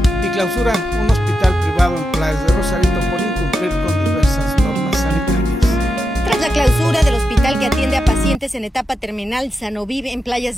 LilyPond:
<<
  \new Staff \with { instrumentName = "Alto saxophone" } { \time 4/4 \key bes \minor \tempo 4 = 86 f'4 f'8 aes'4 c'8 des'4 | f'4 ees'4 des'8 c'8 des'8 r8 | f'4 aes'4 aes'8 des'8 ees'4 | }
  \new Staff \with { instrumentName = "Grand piano" } { \time 4/4 \key bes \minor <aes c' des' f'>4. r2 <aes des' f' c''>8 | <ges bes des' f'>2 r4. <ges bes des' f'>8 | <aes bes des' f'>2 r4. <ges aes des' ees'>8 | }
  \new Staff \with { instrumentName = "Clean electric guitar" } { \time 4/4 \key bes \minor r1 | ges16 r16 bes16 r16 des'16 r8 bes16 r8 aes16 ges16 r16 f16 ges16 r16 | bes16 r16 des'16 r16 ees'16 r8 des'16 r8 bes16 aes16 aes16 r8 ges16 | }
  \new Staff \with { instrumentName = "Analog synth bass" } { \clef bass \time 4/4 \key bes \minor aes,,8 r16 aes,,16 r16 aes,,16 aes,8 f,8 r8 aes,,8 f,,8 | ges,,8 r16 ges,,16 r16 ges,,16 ges,8 ges,,8 r8 bes,,8 aes,,8 | bes,,8 r16 bes,,16 r16 bes,,16 bes,8 bes,,8 r8 des,8 aes,,8 | }
  \new DrumStaff \with { instrumentName = "Drums" } \drummode { \time 4/4 <hh bd>16 hh16 hh16 hh16 <hh ss>16 hh16 <hh bd>16 hh16 <hh bd>16 hh16 <hh bd>16 hh16 <hh ss>16 hh16 <hh bd>16 hh16 | <hh bd>16 hh16 hh16 hh16 <hh ss>16 hh16 hh16 hh16 <hh bd>16 hh16 <hh bd>16 hh16 <hh ss>16 hh16 hh16 hh16 | <hh bd>16 hh16 hh16 hh16 <hh ss>16 hh16 <hh bd>16 hh16 <hh bd>16 hh16 <hh bd>16 hh16 <hh ss>16 hh16 <hh bd>16 hh16 | }
>>